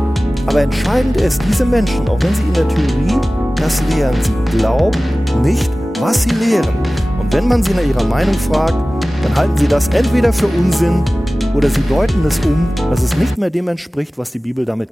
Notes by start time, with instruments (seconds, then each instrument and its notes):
Already playing: detuned saw bass C#2, harp F#3 A3 B3 F#4, tine electric piano A3 C#4 E4 G#4
0.16 detuned saw bass F#1, harp B3, kick, closed hi-hat
0.37 closed hi-hat
0.50 detuned saw bass F#1, harp A3, closed hi-hat
0.72 snare
0.85 snare, closed hi-hat
1.18 harp F#4, kick, closed hi-hat
1.40 snare
1.52 detuned saw bass F#1, harp F#3, kick, closed hi-hat
1.86 tine electric piano B3 C#4 E4 A4, closed hi-hat
2.07 kick
2.20 detuned saw bass C#2, harp F#4, snare, closed hi-hat
2.54 tine electric piano B3 C#4 E4 A4, closed hi-hat
2.76 snare
2.88 detuned saw bass F#1, harp B3, closed hi-hat
3.08 tine electric piano B3 C#4 E4 F#4, closed hi-hat
3.22 harp A3, kick, closed hi-hat
3.57 snare, closed hi-hat
3.78 snare
3.91 tine electric piano B3 C#4 E4 A4, harp F#4, closed hi-hat
4.11 detuned saw bass A1, snare
4.25 harp F#3, kick, closed hi-hat
4.47 snare
4.59 tine electric piano B3 C#4 E4 A4, closed hi-hat
4.79 kick
4.93 detuned saw bass C#2, harp F#4, snare, closed hi-hat
5.27 tine electric piano B3 C#4 E4 A4, closed hi-hat
5.61 harp B3, kick, closed hi-hat
5.95 harp A3, tine electric piano B3 C#4 E4 B4, closed hi-hat
6.15 kick
6.29 snare, closed hi-hat
6.50 tine electric piano B3 C#4 E4 F#4
6.63 detuned saw bass C#2, harp F#4, kick, closed hi-hat
6.85 snare
6.97 detuned saw bass F#1, harp F#3, kick, closed hi-hat
7.31 tine electric piano A3 C#4 E4 G#4, closed hi-hat
7.52 kick
7.65 harp F#4, snare, closed hi-hat
7.99 tine electric piano A3 C#4 E4 G#4, closed hi-hat
8.21 snare
8.33 harp B3, closed hi-hat
8.53 tine electric piano A3 C#4 E4 F#4, closed hi-hat
8.67 detuned saw bass C#2, harp A3, kick, closed hi-hat
9.02 snare, closed hi-hat
9.23 snare
9.35 tine electric piano A3 C#4 E4 G#4, harp F#4, closed hi-hat
9.57 snare
9.70 harp F#3, kick, closed hi-hat
9.92 snare
10.04 tine electric piano A3 C#4 E4 G#4, closed hi-hat
10.24 kick
10.38 detuned saw bass C#2, harp F#4, snare, closed hi-hat
10.72 tine electric piano A3 C#4 E4 G#4, closed hi-hat
11.06 detuned saw bass F#1, harp B3, kick, closed hi-hat
11.27 closed hi-hat
11.40 detuned saw bass F#1, harp A3, closed hi-hat
11.62 snare
11.74 snare, closed hi-hat
12.08 harp F#4, kick, closed hi-hat
12.31 snare
12.43 detuned saw bass F#1, harp F#3, kick, closed hi-hat
12.77 tine electric piano B3 C#4 E4 A4, closed hi-hat
12.97 kick
13.11 detuned saw bass C#2, harp F#4, snare, closed hi-hat